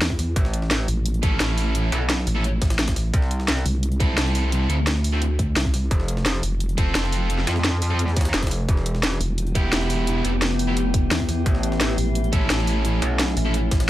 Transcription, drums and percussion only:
0.02 snare, closed hi-hat, open hi-hat
0.10 kick
0.19 snare, closed hi-hat, open hi-hat
0.36 kick, closed hi-hat
0.45 snare
0.54 closed hi-hat
0.62 snare
0.71 snare, closed hi-hat
0.80 snare
0.88 closed hi-hat, open hi-hat
1.06 closed hi-hat
1.14 closed hi-hat
1.23 kick, closed hi-hat
1.40 snare, closed hi-hat
1.49 snare
1.58 closed hi-hat, open hi-hat
1.75 closed hi-hat
1.92 closed hi-hat
2.10 snare, closed hi-hat
2.18 snare
2.27 closed hi-hat, open hi-hat
2.44 closed hi-hat
2.62 kick, snare, closed hi-hat
2.70 snare, closed hi-hat
2.79 snare, closed hi-hat
2.88 kick, snare, closed hi-hat
2.96 snare, closed hi-hat, open hi-hat
3.14 kick, closed hi-hat
3.22 snare
3.31 closed hi-hat
3.40 snare
3.48 snare, closed hi-hat
3.57 snare
3.66 closed hi-hat, open hi-hat
3.83 closed hi-hat
3.92 closed hi-hat
4.00 kick, closed hi-hat
4.18 snare, closed hi-hat
4.26 snare
4.35 closed hi-hat, open hi-hat
4.52 closed hi-hat
4.70 closed hi-hat
4.87 snare, closed hi-hat
4.96 snare
5.04 closed hi-hat, open hi-hat
5.22 closed hi-hat
5.39 kick, closed hi-hat
5.56 snare, closed hi-hat, open hi-hat
5.65 kick
5.74 snare, closed hi-hat, open hi-hat
5.91 kick, closed hi-hat
6.00 snare
6.08 closed hi-hat
6.17 snare
6.26 snare, closed hi-hat
6.34 snare
6.43 closed hi-hat, open hi-hat
6.60 closed hi-hat
6.69 closed hi-hat
6.78 kick, closed hi-hat
6.95 snare, closed hi-hat
7.04 snare
7.12 closed hi-hat, open hi-hat
7.30 closed hi-hat
7.38 snare
7.47 snare, closed hi-hat
7.56 snare
7.64 snare, closed hi-hat
7.82 closed hi-hat, open hi-hat
7.99 closed hi-hat
8.08 snare
8.16 kick, snare, closed hi-hat
8.21 snare, closed hi-hat
8.25 snare, closed hi-hat
8.34 snare, closed hi-hat
8.43 kick, snare, closed hi-hat
8.47 snare, closed hi-hat
8.51 snare, closed hi-hat, open hi-hat
8.69 kick, closed hi-hat
8.77 snare
8.86 closed hi-hat
8.95 snare
9.03 snare, closed hi-hat
9.12 snare
9.21 closed hi-hat, open hi-hat
9.38 closed hi-hat
9.47 closed hi-hat
9.55 kick, closed hi-hat
9.73 snare, closed hi-hat
9.81 snare
9.90 closed hi-hat, open hi-hat
10.07 closed hi-hat
10.25 closed hi-hat
10.42 snare, closed hi-hat
10.51 snare
10.59 closed hi-hat, open hi-hat
10.77 closed hi-hat
10.94 kick, closed hi-hat
11.11 snare, closed hi-hat, open hi-hat
11.20 kick
11.29 snare, closed hi-hat, open hi-hat
11.46 kick, closed hi-hat
11.55 snare
11.63 closed hi-hat
11.72 snare
11.81 snare, closed hi-hat
11.89 snare
11.98 closed hi-hat, open hi-hat
12.15 closed hi-hat
12.24 closed hi-hat
12.33 kick, closed hi-hat
12.50 snare, closed hi-hat
12.59 snare
12.67 closed hi-hat, open hi-hat
12.85 closed hi-hat
13.02 closed hi-hat
13.19 snare, closed hi-hat
13.28 snare
13.37 closed hi-hat, open hi-hat
13.54 closed hi-hat
13.71 kick, snare, closed hi-hat
13.80 snare, closed hi-hat

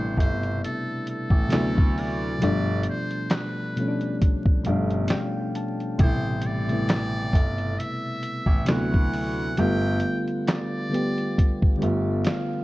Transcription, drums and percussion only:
0.17 kick, closed hi-hat
0.43 closed hi-hat
0.64 closed hi-hat
1.07 closed hi-hat
1.30 kick
1.50 finger snap, snare, clap, closed hi-hat
1.78 kick
1.98 open hi-hat
2.42 closed hi-hat
2.83 closed hi-hat
3.11 closed hi-hat
3.30 finger snap, snare, clap, closed hi-hat
3.77 closed hi-hat
4.01 closed hi-hat
4.22 kick, closed hi-hat
4.46 kick
4.65 closed hi-hat
4.90 closed hi-hat
5.08 finger snap, snare, clap, closed hi-hat
5.55 closed hi-hat
5.80 closed hi-hat
5.99 kick, closed hi-hat
6.42 closed hi-hat
6.69 closed hi-hat
6.89 finger snap, snare, clap, closed hi-hat
7.33 kick, closed hi-hat
7.58 closed hi-hat
7.80 closed hi-hat
8.23 closed hi-hat
8.46 kick
8.66 finger snap, snare, clap, closed hi-hat
8.94 kick
9.13 open hi-hat
9.57 closed hi-hat
10.00 closed hi-hat
10.28 closed hi-hat
10.47 finger snap, snare, clap, closed hi-hat
10.94 closed hi-hat
11.18 closed hi-hat
11.38 kick, closed hi-hat
11.62 kick
11.82 closed hi-hat
12.25 finger snap, snare, clap, closed hi-hat

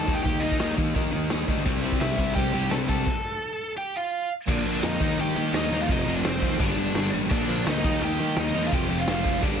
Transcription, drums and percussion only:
0.08 kick
0.25 kick, open hi-hat
0.52 kick
0.60 snare, open hi-hat
0.78 kick
0.95 kick, open hi-hat
1.30 snare, open hi-hat
1.48 kick
1.65 kick, crash
1.92 kick
2.01 snare, open hi-hat
2.18 kick
2.36 kick, open hi-hat
2.71 snare, open hi-hat
2.89 kick
3.07 kick, crash
4.48 kick, crash
4.83 snare, open hi-hat
5.01 kick
5.18 open hi-hat
5.54 snare, open hi-hat
5.89 kick, open hi-hat
6.25 snare, open hi-hat
6.42 kick
6.60 kick, open hi-hat
6.95 snare, open hi-hat
7.31 kick, crash
7.67 snare, open hi-hat
7.84 kick
8.02 open hi-hat
8.36 snare, open hi-hat
8.72 kick, open hi-hat
9.07 snare, open hi-hat
9.25 kick
9.42 kick, open hi-hat

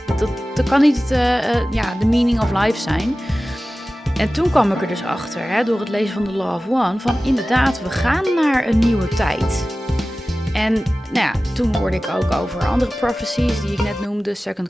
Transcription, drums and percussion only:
0.08 kick, closed hi-hat
0.27 closed hi-hat
0.37 closed hi-hat
0.56 kick, closed hi-hat
0.67 snare, closed hi-hat
0.85 closed hi-hat
0.96 closed hi-hat
1.15 kick, closed hi-hat
1.25 closed hi-hat
1.43 closed hi-hat
1.54 kick, closed hi-hat
1.73 closed hi-hat
1.83 snare, closed hi-hat
2.02 kick, closed hi-hat
2.12 open hi-hat
2.31 closed hi-hat
2.41 kick, closed hi-hat
2.60 closed hi-hat
2.70 closed hi-hat
2.89 kick, closed hi-hat
3.00 snare, closed hi-hat
3.19 closed hi-hat
3.29 kick, closed hi-hat
3.48 closed hi-hat
3.58 closed hi-hat
3.77 closed hi-hat
3.87 closed hi-hat
4.06 kick, closed hi-hat
4.16 snare, closed hi-hat
4.35 closed hi-hat
4.45 kick, open hi-hat
4.64 closed hi-hat
7.08 kick, closed hi-hat, crash, tambourine
7.26 closed hi-hat
7.37 closed hi-hat, tambourine
7.56 kick, closed hi-hat
7.66 snare, closed hi-hat, tambourine
7.85 closed hi-hat
7.96 kick, closed hi-hat, tambourine
8.14 closed hi-hat
8.24 closed hi-hat, tambourine
8.43 closed hi-hat
8.54 closed hi-hat
8.73 kick, closed hi-hat
8.82 snare, closed hi-hat, tambourine
9.01 closed hi-hat
9.11 kick, open hi-hat, tambourine
9.30 closed hi-hat
9.41 kick, closed hi-hat, tambourine
9.59 closed hi-hat
9.70 closed hi-hat, tambourine
9.89 kick, closed hi-hat
9.99 snare, closed hi-hat, tambourine
10.18 closed hi-hat
10.29 closed hi-hat, tambourine
10.47 kick, closed hi-hat
10.57 closed hi-hat, tambourine
10.76 closed hi-hat
10.86 kick, closed hi-hat
11.05 closed hi-hat
11.15 snare, closed hi-hat, tambourine
11.34 kick, closed hi-hat
11.45 open hi-hat, tambourine
11.64 closed hi-hat
11.74 kick, closed hi-hat, tambourine
11.93 closed hi-hat
12.03 closed hi-hat, tambourine
12.22 kick, closed hi-hat
12.32 snare, closed hi-hat, tambourine
12.51 closed hi-hat
12.61 kick, closed hi-hat, tambourine
12.80 closed hi-hat
12.90 closed hi-hat, tambourine
13.09 closed hi-hat
13.19 closed hi-hat
13.38 kick, closed hi-hat
13.49 snare, closed hi-hat, tambourine
13.68 closed hi-hat
13.78 kick, open hi-hat, tambourine
13.97 closed hi-hat

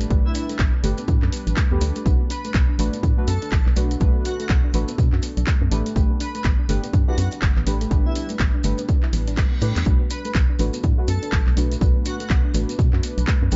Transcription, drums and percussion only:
0.01 closed hi-hat, maracas
0.10 kick, closed hi-hat, maracas
0.35 open hi-hat, maracas
0.49 closed hi-hat, maracas
0.59 kick, clap, closed hi-hat, maracas
0.84 open hi-hat, maracas
0.98 closed hi-hat, maracas
1.08 kick, closed hi-hat, maracas
1.22 clap
1.32 open hi-hat, maracas
1.47 closed hi-hat, maracas
1.57 kick, clap, closed hi-hat, maracas
1.81 open hi-hat, maracas
1.96 closed hi-hat, maracas
2.06 kick, closed hi-hat, maracas
2.30 open hi-hat, maracas
2.44 closed hi-hat, maracas
2.54 kick, clap, closed hi-hat, maracas
2.79 open hi-hat, maracas
2.93 closed hi-hat, maracas
3.03 kick, closed hi-hat, maracas
3.27 open hi-hat, maracas
3.42 closed hi-hat, maracas
3.52 kick, clap, closed hi-hat, maracas
3.66 clap
3.76 open hi-hat, maracas
3.91 closed hi-hat, maracas
4.00 kick, closed hi-hat, maracas
4.25 open hi-hat, maracas
4.40 closed hi-hat, maracas
4.49 kick, clap, closed hi-hat, maracas
4.74 open hi-hat, maracas
4.88 closed hi-hat, maracas
4.98 kick, closed hi-hat, maracas
5.12 clap
5.22 open hi-hat, maracas
5.37 closed hi-hat, maracas
5.47 kick, clap, closed hi-hat, maracas
5.72 open hi-hat, maracas
5.86 closed hi-hat, maracas
5.96 kick, closed hi-hat, maracas
6.20 open hi-hat, maracas
6.35 closed hi-hat, maracas
6.44 kick, clap, closed hi-hat, maracas
6.69 open hi-hat, maracas
6.84 closed hi-hat, maracas
6.93 kick, closed hi-hat, maracas
7.18 open hi-hat, maracas
7.31 closed hi-hat, maracas
7.42 kick, clap, closed hi-hat, maracas
7.56 clap
7.67 open hi-hat, maracas
7.81 closed hi-hat, maracas
7.91 kick, closed hi-hat, maracas
8.15 open hi-hat, maracas
8.29 closed hi-hat, maracas
8.39 kick, clap, closed hi-hat, maracas
8.64 open hi-hat, maracas
8.78 closed hi-hat, maracas
8.88 kick, closed hi-hat, maracas
9.03 clap
9.13 open hi-hat, maracas
9.28 closed hi-hat, maracas
9.37 kick, clap, open hi-hat, maracas
9.61 open hi-hat, maracas
9.76 clap, closed hi-hat, maracas
9.86 kick, closed hi-hat, maracas
10.10 open hi-hat, maracas
10.25 closed hi-hat, maracas
10.35 kick, clap, closed hi-hat, maracas
10.59 open hi-hat, maracas
10.73 closed hi-hat, maracas
10.84 kick, closed hi-hat, maracas
11.08 open hi-hat, maracas
11.23 closed hi-hat, maracas
11.32 kick, clap, closed hi-hat, maracas
11.47 clap
11.57 open hi-hat, maracas
11.72 closed hi-hat, maracas
11.81 kick, closed hi-hat, maracas
12.05 open hi-hat, maracas
12.20 closed hi-hat, maracas
12.30 kick, clap, closed hi-hat, maracas
12.54 open hi-hat, maracas
12.69 closed hi-hat, maracas
12.79 kick, closed hi-hat, maracas
12.93 clap
13.03 open hi-hat, maracas
13.18 closed hi-hat, maracas
13.27 kick, clap, closed hi-hat, maracas
13.51 open hi-hat, maracas

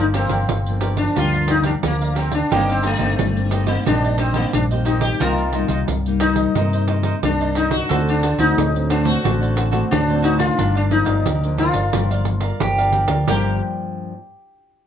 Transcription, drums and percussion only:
0.00 pandeiro
0.14 pandeiro
0.29 pandeiro
0.49 pandeiro
0.66 pandeiro
0.81 pandeiro
0.97 pandeiro
1.16 pandeiro
1.34 pandeiro
1.48 pandeiro
1.64 pandeiro
1.83 pandeiro
2.01 pandeiro
2.16 pandeiro
2.32 pandeiro
2.52 pandeiro
2.69 pandeiro
2.84 pandeiro
2.99 pandeiro
3.19 pandeiro
3.37 pandeiro
3.51 pandeiro
3.67 pandeiro
3.86 pandeiro
4.04 pandeiro
4.18 pandeiro
4.34 pandeiro
4.53 pandeiro
4.71 pandeiro
4.85 pandeiro
5.01 pandeiro
5.20 pandeiro
5.38 pandeiro
5.53 pandeiro
5.68 pandeiro
5.88 pandeiro
6.06 pandeiro
6.20 pandeiro
6.36 pandeiro
6.55 pandeiro
6.73 pandeiro
6.88 pandeiro
7.03 pandeiro
7.23 pandeiro
7.41 pandeiro
7.55 pandeiro
7.71 pandeiro
7.91 pandeiro
8.08 pandeiro
8.23 pandeiro
8.39 pandeiro
8.58 pandeiro
8.76 pandeiro
8.90 pandeiro
9.05 pandeiro
9.25 pandeiro
9.43 pandeiro
9.57 pandeiro
9.73 pandeiro
9.92 pandeiro
10.10 pandeiro
10.24 pandeiro
10.40 pandeiro
10.59 pandeiro
10.77 pandeiro
10.91 pandeiro
11.06 pandeiro
11.26 pandeiro
11.43 pandeiro
11.58 pandeiro
11.74 pandeiro
11.93 pandeiro
12.11 pandeiro
12.25 pandeiro
12.41 pandeiro
12.60 pandeiro
12.78 pandeiro
12.92 pandeiro
13.08 pandeiro
13.28 pandeiro

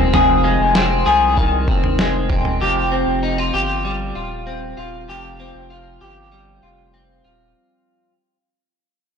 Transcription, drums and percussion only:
0.14 floor tom
0.75 snare
1.37 kick
1.68 kick
1.84 floor tom
1.99 snare
2.30 kick, floor tom
2.45 floor tom

